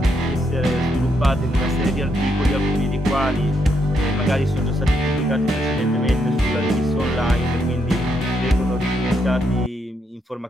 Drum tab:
HH |o-o-o-o-o-o-o-o-|o-o-o-o-o-o-o-o-|o-o-o-o-o-o-o-o-|o-o-o-o-o-o-o-o-|
SD |----o-------o---|----o--o----o---|----o-------o---|----o-------o---|
BD |o-------o-o-----|o-------o-o-----|o-------o-o-----|o-------o-------|